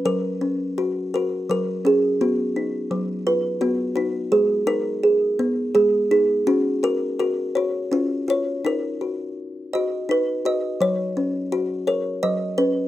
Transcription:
\new Staff \with { instrumentName = "Kalimba" } { \time 3/4 \key fis \major \tempo 4 = 84 << { ais'4 r8 fis'8 ais'8 gis'8 | fis'4 r8 eis'8 fis'8 fis'8 | gis'8 ais'4. gis'8 gis'8 | fis'8 ais'8 fis'8 fis'8 eis'8 cis''8 |
ais'4 r8 fis'8 b'8 dis''8 | cis''4 r8 ais'8 dis''8 b'8 | } \\ { fis8 cis'8 fis'8 ais'8 fis8 cis'8 | b8 dis'8 fis8 b'8 b8 dis'8 | gis8 dis'8 gis'8 b8 gis8 dis'8 | cis'8 fis'8 ais'8 cis''8 cis'8 eis'8 |
dis'8 fis'4 dis''8 dis'8 fis'8 | fis8 cis'8 fis'8 cis''8 fis8 cis'8 | } >> }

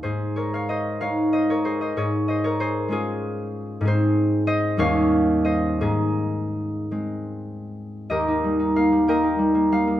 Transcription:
<<
  \new Staff \with { instrumentName = "Harp" } { \time 6/8 \key aes \major \tempo 4. = 62 << { c''8 des''16 f''16 ees''8 f''8 ees''16 des''16 c''16 ees''16 | des''8 ees''16 des''16 c''8 aes'4. | c''4 ees''8 f''4 ees''8 | aes'2. |
\key ees \major ees''4 f''8 g''4 f''8 | } \\ { aes'8 bes'16 des''16 c''8 des''8 c''16 bes'16 aes'16 c''16 | aes'8 c''16 bes'16 aes'8 f'4. | aes'4 c''8 des''4 c''8 | ees'2. |
<g' bes'>4. <bes' ees''>4. | } >> }
  \new Staff \with { instrumentName = "Harp" } { \clef bass \time 6/8 \key aes \major <aes, ees'>4. <aes ees'>4. | aes,4. <aes des'>4. | <aes, aes c'>4. <ees, g des'>4. | aes,4. <aes c'>4. |
\key ees \major ees,16 ees'16 g16 ees'16 bes16 g16 bes16 ees'16 g16 bes16 g16 bes16 | }
>>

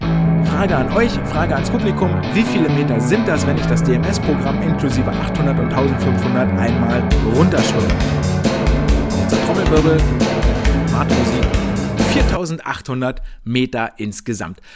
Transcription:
<<
  \new Staff \with { instrumentName = "Tonewheel organ" } { \time 4/4 \key a \mixolydian \tempo 4 = 135 <a e' g' cis''>1 | <a d' fis' c''>1 | \tuplet 3/2 { <bes f' gis' d''>8 <a e' g' cis''>4~ } <a e' g' cis''>2.~ | <a e' g' cis''>1 |
<a d' fis' c''>1~ | <a d' fis' c''>1 | <a e' g' cis''>1 | }
  \new Staff \with { instrumentName = "Distorted electric guitar" } { \clef bass \time 4/4 \key a \mixolydian <a, e>4 <a, fis>8 <a, fis>8 <a, g>4 <a, fis>8 <a, fis>8 | <d a>4 <d b>8 <d b>8 <d c'>4 <d b>8 <d b>8 | <a, e>4 <a, fis>8 <a, fis>8 <a, g>4 <a, fis>8 <a, fis>8 | <a, e>4 <a, fis>8 <a, fis>8 <a, g>4 <a, fis>8 <a, fis>8 |
<d a>4 <d b>8 <d b>8 <d c'>4 <d b>8 <d b>8 | <d a>4 <d b>8 <d b>8 <d c'>4 <d b>8 <d b>8 | <a, e>4 <a, fis>8 <a, fis>8 <a, g>4 <a, fis>8 <a, fis>8 | }
  \new Staff \with { instrumentName = "Picked electric bass" } { \clef bass \time 4/4 \key a \mixolydian a,,8 cis,8 e,8 cis,8 a,,8 cis,8 g,,8 a,,8 | d,8 fis,8 a,8 b,8 d8 b,8 a,8 fis,8 | a,,8 cis,8 e,8 cis,8 a,,8 cis,8 g,,8 a,,8 | a,,8 cis,8 e,8 fis,8 a,8 fis,8 e,8 e,8 |
d,8 fis,8 a,8 fis,8 d,8 fis,8 c,8 d,8 | d,8 fis,8 a,8 b,8 d8 b,8 a,8 gis,,8 | a,,8 cis,8 e,8 cis,8 a,,8 cis,8 g,,8 d,8 | }
  \new DrumStaff \with { instrumentName = "Drums" } \drummode { \time 4/4 r4 r4 r4 r4 | r4 r4 r4 r4 | r4 r4 r4 r4 | r4 r4 r4 r4 |
<hh bd>8 hh8 <hh sn>8 hh16 bd16 <hh bd>8 hh8 <hh sn>8 <hh bd>8 | <hh bd>8 hh8 <hh sn>8 hh16 bd16 <hh bd>8 <hh bd>8 <hh sn>8 <hh bd>16 sn16 | <hh bd>8 hh8 <hh sn>8 hh16 bd16 <hh bd>8 hh8 <hh sn>8 <hh bd>8 | }
>>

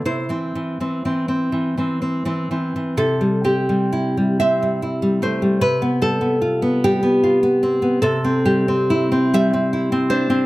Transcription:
\new Staff \with { instrumentName = "Nylon-string guitar" } { \time 6/8 \key c \major \tempo 4. = 47 << { <e' c''>4. r4. | a'8 g'4 e''4 c''8 | b'8 a'4 g'4. | a'8 g'4 e''4 c''8 | } \\ { c16 <e c'>16 e16 <e c'>16 <e c'>16 c'16 e16 <e c'>16 c'16 <e c'>16 <e c'>16 e16 | c16 g16 c'16 g16 e'16 g16 c'16 g16 e'16 g16 a16 g16 | c16 b16 g16 b16 f'16 b16 g16 b16 f'16 b16 c'16 b16 | c16 c'16 g16 c'16 e'16 c'16 g16 c'16 e'16 c'16 d'16 c'16 | } >> }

